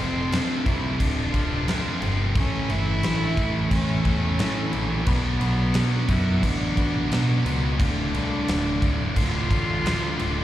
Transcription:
Already playing: F2 C3 F3 A3 C4 F4 A4 C5 A5 C6
0.00 F1 C3 F3
0.32 F2 C3 F3, snare, crash
0.65 C2 F2 C3 F3 E4, kick, crash
0.99 D1 F2 C3 F3 D4, kick, crash
1.33 F2 C3 F3 A3 C4 F4, kick, crash
1.66 F2 C3 F3 A3 C4 F4, snare, crash
2.02 G1 F2 C3 F3, crash
2.35 A1 A2 E3 A3 C#4 E4 A4 C#5 E5 C#6, kick, crash
2.69 G1 A2 E3 A3 E4, crash
3.03 A1 A2 E3 A3, snare, crash
3.37 A1 A2 E3 A3, kick, crash
3.70 A1 A2 E3 A3 C#4, kick, crash
4.03 E2 A2 E3 A3 C#4 E4 A4, kick, crash
4.38 A2 E3 A3 C#4 E4 A4, snare, crash
4.71 A#1 A2 E3 A3 A#3, crash
5.05 B1 B2 F#3 B3 D4 F#4 B4 D5 F#5 D6, kick, crash
5.39 B1 B2 F#3 B3, crash
5.73 B2 F#3 B3, snare, crash
6.08 F#2 B2 F#3 B3 E4, kick, crash
6.43 A1 B2 F#3 B3 D4, kick, crash
6.76 B2 F#3 B3 D4 F#4 B4, kick, crash
7.09 B2 F#3 B3 D4 F#4 B4, snare, crash
7.45 C#2 B2 F#3 B3, crash
7.78 D1 D2 A2 D3 A3 D4 F4 A4 D5 F5 D6, kick, crash
8.13 C2 D2 A2 D3, crash
8.48 D1 D2 A2 D3, snare, crash
8.82 D1 D2 A2 D3, kick, crash
9.15 D1 D2 A2 D3 F4, kick, crash
9.49 A1 D2 A2 D3 A3 F4, kick, crash
9.84 D2 A2 D3 A3 F4, snare, crash
10.19 D1 D2 A2 D3, crash

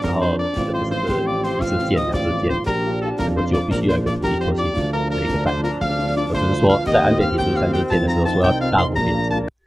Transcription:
Already playing: F3 D4
0.03 F2 A#4 A#5, concert bass drum, snare
0.21 D4 F4 A#4 C5 C6
0.38 D4 F4 A#4 D5 D6
0.55 A1 F3 C4 F4, concert bass drum, snare, crash
0.73 C4 F4 C5 C6
0.91 C4 F4 C5 C6
1.08 A1 G4, concert bass drum, snare
1.25 C4 F4 D5 D6
1.44 C4 F4 C5 C6, snare
1.61 A1 F4 F5 F6, concert bass drum, snare
1.79 C4 F4, snare
1.96 C4 F4 D#5 D#6, snare
2.13 A1 F4 D5 D6, concert bass drum, snare
2.31 C4 F4
2.49 C4 F4 C5 C6
2.66 A#1 F3 D4 G4 A#4 A#5, concert bass drum, snare, crash
2.84 D4 F4
3.01 D4 F4 A4 A5
3.19 F2 F4 A#4 A#5, concert bass drum, snare
3.37 D4 F4 C5 C6
3.53 D4 F4 D5 D6, snare
3.70 A#1 D4 A#4 A#5, concert bass drum, snare
3.88 D4 F4 C5 C6, snare
4.06 D4 F4 D5 D6, snare
4.23 F2 G4 A#4 A#5, concert bass drum, snare
4.41 D4 F4 C5 C6
4.58 D4 F4 D5 D6
4.74 D2 F3 D4 F4, concert bass drum, snare, crash
4.93 D4 F4 A#4 A#5
5.11 D4 F4 A#4 A#5
5.29 D2, concert bass drum, snare
5.46 D4 F4 C5 C6
5.63 D4 F4 A#4 A#5, snare
5.81 D2 D4 F5 F6, concert bass drum, snare
5.98 D4 F4
6.16 D4 F4 D5 D6
6.33 D2 F4 C5 C6, concert bass drum, snare
6.50 D4 F4
6.68 D4 F4 F5 F6
6.86 D#2 D#3 C4 G4 D#5 D#6, concert bass drum, snare, crash
7.04 C4 D#4 G4
7.21 C4 D#4 G4 F5 F6
7.38 D#2 G5 G6, concert bass drum, snare
7.55 C4 D#4 G4 F5 F6
7.73 C4 D#4 G4 G5 G6, snare
7.90 F2 F4 A5 A6, concert bass drum, snare
8.07 C4 D#4 F4 A#5 A#6, snare
8.25 C4 D#4 F4 A5 A6, snare
8.43 C2 D#4 G5 G6, concert bass drum, snare
8.61 C4 D#4 F4 F5 F6
8.78 C4 D#4 F4 C6 C7
8.95 A#1 F3 A#3 D4 A#5 A#6, concert bass drum, snare, crash
9.14 A#3 D4 F4
9.31 A#3 D4 F4 A5 A6

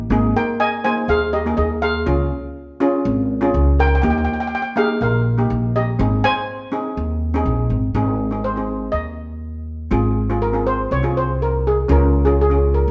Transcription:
0.10 G#1 A#3 D#4 G#4
0.36 A#4 G5
0.60 D#5 G#5
0.84 A#3 D#4 G#4 C5 G#5
1.08 D#2 G#4 F5
1.33 G4 D#5
1.46 A#3 D#4 G#4
1.57 D#2 G#4 D#5
1.82 G#4 F5
2.06 C#2 C#4 F4 G#4
2.80 C#4 F4 G#4
3.05 G#1
3.41 C#4 F4 G#4
3.54 C#2
3.79 A#4 G5
3.87 G5
3.95 G5
4.02 D#2 A#3 D#4 G4 G5
4.10 G5
4.18 G5
4.25 G5
4.33 G5
4.40 G5
4.47 G5
4.55 G5
4.62 G5
4.76 A#3 D#4 G4 G#4 F5
5.01 A#1 A#4 F5
5.38 A#3 D#4 G4
5.50 A#1
5.76 G4 D#5
5.99 G#1 C4 D#4 G#4
6.24 C5 G#5
6.72 C4 D#4 G#4
6.97 D#2
7.34 C4 D#4 G#4
7.46 A#1
7.70 G#1
7.95 G#1 C4 D#4 G#4
8.31 C4 D#4 G#4
8.44 C5
8.56 C4 D#4 G#4
8.92 D#2 D#5
9.91 G#1 C4 F4 G#4
10.29 C4 F4 G#4
10.42 A#4
10.53 C4 F4 G#4
10.67 C5
10.91 C2 C#5
11.03 C4 F4 G#4
11.17 C5
11.42 A#4
11.67 G#4
11.88 C#2 C#4 F4 G#4 A#4
12.25 C#4 F4 G#4
12.41 G#4
12.50 C#4 F4 G#4
12.74 A#4
12.88 G#1

